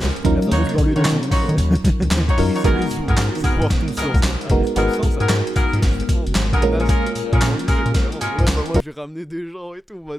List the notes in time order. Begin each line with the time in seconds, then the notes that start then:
Already playing: G#3 A#3 C#4 F4 A#4
0.00 C#2
0.16 closed hi-hat
0.25 D#2 F#3 C#4 D#4 F4 A#4, kick, closed hi-hat
0.42 closed hi-hat
0.51 D#2 D#4 F4 F#4 C#5, closed hi-hat, tambourine
0.69 closed hi-hat
0.78 D#3, kick, closed hi-hat, tambourine
0.95 D#3 D#4 F4 F#4 C#5, closed hi-hat
1.05 D#3, snare, clap, closed hi-hat, tambourine
1.23 closed hi-hat
1.31 D#3 D#4 F4 F#4 C#5, kick, open hi-hat, tambourine
1.49 D#3, closed hi-hat
1.58 D#2, closed hi-hat, tambourine
1.75 closed hi-hat
1.84 kick, closed hi-hat, tambourine
2.02 C#2, closed hi-hat
2.11 D#2, snare, clap, closed hi-hat, tambourine
2.28 D#4 F4 F#4 C#5, kick, closed hi-hat
2.38 F#2 F#3 C#4 D#4 F4 A#4, open hi-hat
2.55 D#4 F4 F#4 C#5, closed hi-hat
2.64 G#1 G#3 B3 D#4 F#4 G#4 A#4, kick, closed hi-hat, tambourine
2.82 closed hi-hat
2.91 G#2, closed hi-hat, tambourine
3.08 G#2 B3 F#4 G#4 A#4, kick, closed hi-hat
3.17 G#2, snare, clap, closed hi-hat, tambourine
3.35 closed hi-hat
3.44 G#2 B3 F#4 G#4 A#4, kick, closed hi-hat, tambourine
3.61 G#2, closed hi-hat
3.70 kick, snare, closed hi-hat, tambourine
3.88 closed hi-hat
3.97 C#2 B3 F#4 G#4 A#4, closed hi-hat, tambourine
4.14 C#2, kick, closed hi-hat
4.23 B1, snare, clap, closed hi-hat, tambourine
4.41 closed hi-hat
4.50 F#1 G#3 B3 D#4 F#4 A#4, kick, closed hi-hat
4.67 closed hi-hat
4.76 G#1 G#3 B3 D#4 F#4 G#4 A#4, closed hi-hat, tambourine
4.93 closed hi-hat
5.03 G#2, kick, closed hi-hat, tambourine
5.20 G#2 B3 F#4 G#4 A#4, closed hi-hat
5.29 G#2, snare, clap, closed hi-hat, tambourine
5.47 closed hi-hat
5.56 G#2 B3 F#4 G#4 A#4, kick, closed hi-hat, tambourine
5.73 G#2, closed hi-hat
5.82 G#1, kick, snare, closed hi-hat, tambourine
6.00 closed hi-hat
6.09 kick, closed hi-hat, tambourine
6.27 F#1, closed hi-hat
6.35 G#1, snare, clap, closed hi-hat, tambourine
6.53 B3 F#4 G#4 A#4, kick, closed hi-hat
6.62 A#1 G#3 A#3 C#4 F4 A#4, closed hi-hat
6.79 C#4 F4 G#4 A#4, closed hi-hat
6.88 C#4 F4 G#4 A#4, kick, closed hi-hat, tambourine
7.06 closed hi-hat
7.15 A#2, closed hi-hat, tambourine
7.32 A#2 C#4 F4 G#4 A#4, kick, closed hi-hat
7.41 A#2, snare, clap, closed hi-hat, tambourine
7.59 closed hi-hat
7.68 A#2 C#4 F4 G#4 A#4, kick, closed hi-hat, tambourine
7.86 A#2, closed hi-hat
7.94 kick, snare, closed hi-hat, tambourine
8.12 closed hi-hat
8.21 G#2 C#4 F4 G#4 A#4, closed hi-hat, tambourine
8.39 G#2, kick, closed hi-hat
8.47 C#2, snare, clap, closed hi-hat, tambourine
8.66 closed hi-hat
8.74 D#2 F#3 C#4 D#4 F4 A#4, kick, closed hi-hat